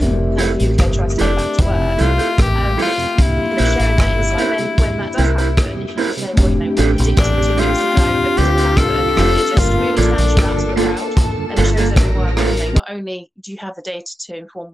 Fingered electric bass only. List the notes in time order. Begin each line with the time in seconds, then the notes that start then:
0.00 F1
0.61 A1
0.79 G1
1.20 F1
1.60 F1
2.00 C2
2.39 A1
3.19 C2
3.60 A#1
3.80 A1
3.99 G1
5.19 C2
6.38 F1
6.79 A1
7.00 A#1
7.18 A1
8.38 D2
8.78 C2
9.18 F1
9.58 G1
9.98 A1
10.18 A#1
10.38 G1
11.58 G1
11.97 A1